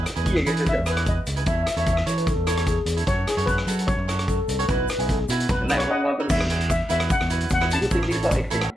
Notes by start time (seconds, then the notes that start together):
0.06 cross-stick, closed hi-hat, shaker
0.15 E2 E4 G#4 B4, closed hi-hat
0.26 kick, closed hi-hat, shaker
0.36 cross-stick
0.46 E3 E4 G#4 B4, closed hi-hat, shaker
0.57 closed hi-hat
0.66 E5, kick, closed hi-hat, shaker
0.77 E2
0.86 E4 G#4 B4, cross-stick, closed hi-hat, shaker
0.97 cross-stick, closed hi-hat
1.06 D#5, kick, closed hi-hat, shaker
1.26 C#2, closed hi-hat, shaker
1.36 E4 G#4 B4, closed hi-hat, shaker
1.46 E2 E4 A4 C#5 E5, kick, closed hi-hat, shaker
1.56 E5
1.63 E5, cross-stick, closed hi-hat
1.68 E5, shaker
1.76 E2 E4 A4 C#5 E5, closed hi-hat
1.86 E5, kick, closed hi-hat, shaker
1.93 E5, cross-stick
2.06 E3 E4 A4 C#5, closed hi-hat, shaker
2.18 B4, closed hi-hat
2.27 A4, kick, closed hi-hat, shaker
2.36 E2
2.47 E4 A4 C#5, cross-stick, closed hi-hat, shaker
2.57 cross-stick, closed hi-hat, shaker
2.66 G#4, kick, closed hi-hat, shaker
2.86 E2, closed hi-hat, shaker
2.97 E4 A4 C#5, closed hi-hat, shaker
3.06 F#2 F#4 A4 C#5, kick, closed hi-hat, shaker
3.27 G#4, cross-stick, closed hi-hat, shaker
3.37 F#2 F#4 A4 C#5, closed hi-hat
3.46 B4, kick, closed hi-hat, shaker
3.58 cross-stick
3.67 F#3 F#4 A4 C#5, closed hi-hat, shaker
3.79 closed hi-hat
3.87 C#5, kick, closed hi-hat, shaker
3.97 F#2
4.08 F#4 A4 C#5, cross-stick, closed hi-hat, shaker
4.19 cross-stick, closed hi-hat, shaker
4.28 A4, kick, closed hi-hat, shaker
4.48 C2, closed hi-hat, shaker
4.59 F#4 A4 C#5, closed hi-hat
4.68 B1 E4 F#4 B4, kick, closed hi-hat, shaker
4.88 B4, cross-stick, closed hi-hat, shaker
4.99 B1 E4 F#4 G#4, closed hi-hat
5.08 A4, kick, closed hi-hat, shaker
5.29 B2 E4 F#4 B4, closed hi-hat, shaker
5.40 closed hi-hat
5.49 B1 D#4 F#4 B4, kick, closed hi-hat, shaker
5.59 B1
5.69 D#4 F#4 B4, cross-stick, closed hi-hat, shaker
5.77 C#5, cross-stick, closed hi-hat
5.91 D#5 F#5
6.05 D#5
6.20 D#4 F#4 C#5
6.29 E2 E4 F#4 B4 E5, kick, crash, shaker
6.40 cross-stick
6.50 E4 F#4 G#4, closed hi-hat
6.61 closed hi-hat, shaker
6.70 E5, kick, closed hi-hat, shaker
6.89 E2 E4 F#4 B4 E5, closed hi-hat, shaker
7.00 cross-stick, closed hi-hat, shaker
7.10 F#5, kick, closed hi-hat, shaker
7.20 E2, cross-stick, shaker
7.30 E4 F#4 B4, closed hi-hat, shaker
7.40 closed hi-hat, shaker
7.49 E2, kick, closed hi-hat, shaker
7.54 F#5
7.61 E4 F#4 B4, cross-stick, shaker
7.70 A5, closed hi-hat, shaker
7.81 B1, closed hi-hat, shaker
7.91 A1 E4 A4 C#5, kick, closed hi-hat, shaker
8.03 cross-stick
8.11 E4 A4 C#5, closed hi-hat, shaker
8.21 closed hi-hat, shaker
8.31 kick, closed hi-hat, shaker
8.50 A1 E4 A4 C#5, closed hi-hat, shaker
8.61 cross-stick, closed hi-hat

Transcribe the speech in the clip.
iya gitu kan. Kena wong ngoten kuwi. Iku sing cerita